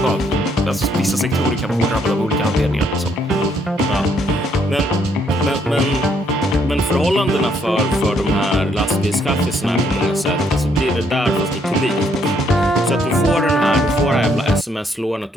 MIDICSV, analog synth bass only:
0, 0, Header, 1, 2, 480
1, 0, Start_track
1, 0, Key_signature, -2, "minor"
1, 0, Tempo, 497100
1, 555, Time_signature, 4, 2, 24, 8
1, 14106, End_track
2, 0, Start_track
2, 0, Title_t, "Analog synth bass"
2, 0, Program_c, 0, 38
2, 0, Note_on_c, 0, 55, 78
2, 313, Note_on_c, 0, 43, 93
2, 327, Note_off_c, 0, 55, 0
2, 408, Note_off_c, 0, 43, 0
2, 553, Note_on_c, 0, 43, 93
2, 738, Note_off_c, 0, 43, 0
2, 919, Note_on_c, 0, 43, 91
2, 1193, Note_off_c, 0, 43, 0
2, 1283, Note_on_c, 0, 41, 90
2, 1464, Note_off_c, 0, 41, 0
2, 1636, Note_on_c, 0, 46, 93
2, 1821, Note_off_c, 0, 46, 0
2, 1989, Note_on_c, 0, 55, 97
2, 2175, Note_off_c, 0, 55, 0
2, 2354, Note_on_c, 0, 43, 79
2, 2445, Note_off_c, 0, 43, 0
2, 2478, Note_on_c, 0, 38, 114
2, 2755, Note_off_c, 0, 38, 0
2, 2827, Note_on_c, 0, 41, 91
2, 3015, Note_off_c, 0, 41, 0
2, 3187, Note_on_c, 0, 55, 90
2, 3374, Note_off_c, 0, 55, 0
2, 3538, Note_on_c, 0, 53, 86
2, 3635, Note_off_c, 0, 53, 0
2, 3662, Note_on_c, 0, 43, 36
2, 3726, Note_off_c, 0, 43, 0
2, 3798, Note_on_c, 0, 55, 81
2, 4153, Note_on_c, 0, 43, 88
2, 4168, Note_off_c, 0, 55, 0
2, 4247, Note_off_c, 0, 43, 0
2, 4392, Note_on_c, 0, 43, 101
2, 4577, Note_off_c, 0, 43, 0
2, 4737, Note_on_c, 0, 43, 91
2, 5018, Note_off_c, 0, 43, 0
2, 5098, Note_on_c, 0, 41, 82
2, 5288, Note_off_c, 0, 41, 0
2, 5465, Note_on_c, 0, 46, 99
2, 5653, Note_off_c, 0, 46, 0
2, 5826, Note_on_c, 0, 55, 97
2, 6013, Note_off_c, 0, 55, 0
2, 6203, Note_on_c, 0, 43, 82
2, 6290, Note_off_c, 0, 43, 0
2, 6319, Note_on_c, 0, 38, 114
2, 6595, Note_off_c, 0, 38, 0
2, 6679, Note_on_c, 0, 41, 91
2, 6862, Note_off_c, 0, 41, 0
2, 7037, Note_on_c, 0, 55, 85
2, 7219, Note_off_c, 0, 55, 0
2, 7402, Note_on_c, 0, 53, 79
2, 7489, Note_off_c, 0, 53, 0
2, 7527, Note_on_c, 0, 43, 36
2, 7584, Note_off_c, 0, 43, 0
2, 7650, Note_on_c, 0, 55, 81
2, 8006, Note_on_c, 0, 43, 90
2, 8021, Note_off_c, 0, 55, 0
2, 8095, Note_off_c, 0, 43, 0
2, 8244, Note_on_c, 0, 43, 100
2, 8423, Note_off_c, 0, 43, 0
2, 8603, Note_on_c, 0, 43, 94
2, 8874, Note_off_c, 0, 43, 0
2, 8962, Note_on_c, 0, 41, 82
2, 9142, Note_off_c, 0, 41, 0
2, 9308, Note_on_c, 0, 46, 94
2, 9495, Note_off_c, 0, 46, 0
2, 9675, Note_on_c, 0, 55, 92
2, 9858, Note_off_c, 0, 55, 0
2, 10035, Note_on_c, 0, 43, 86
2, 10125, Note_off_c, 0, 43, 0
2, 10153, Note_on_c, 0, 38, 111
2, 10431, Note_off_c, 0, 38, 0
2, 10525, Note_on_c, 0, 41, 91
2, 10705, Note_off_c, 0, 41, 0
2, 10871, Note_on_c, 0, 55, 87
2, 11056, Note_off_c, 0, 55, 0
2, 11239, Note_on_c, 0, 53, 85
2, 11328, Note_off_c, 0, 53, 0
2, 11356, Note_on_c, 0, 43, 37
2, 11417, Note_off_c, 0, 43, 0
2, 11483, Note_on_c, 0, 55, 76
2, 11827, Note_on_c, 0, 43, 87
2, 11841, Note_off_c, 0, 55, 0
2, 11923, Note_off_c, 0, 43, 0
2, 12073, Note_on_c, 0, 43, 101
2, 12258, Note_off_c, 0, 43, 0
2, 12315, Note_on_c, 0, 46, 88
2, 12593, Note_off_c, 0, 46, 0
2, 12672, Note_on_c, 0, 43, 90
2, 12858, Note_off_c, 0, 43, 0
2, 13152, Note_on_c, 0, 55, 90
2, 13243, Note_off_c, 0, 55, 0
2, 13265, Note_on_c, 0, 38, 95
2, 13362, Note_off_c, 0, 38, 0
2, 13517, Note_on_c, 0, 43, 40
2, 13577, Note_off_c, 0, 43, 0
2, 13625, Note_on_c, 0, 46, 94
2, 13904, Note_off_c, 0, 46, 0
2, 13999, Note_on_c, 0, 43, 105
2, 14091, Note_off_c, 0, 43, 0
2, 14106, End_track
0, 0, End_of_file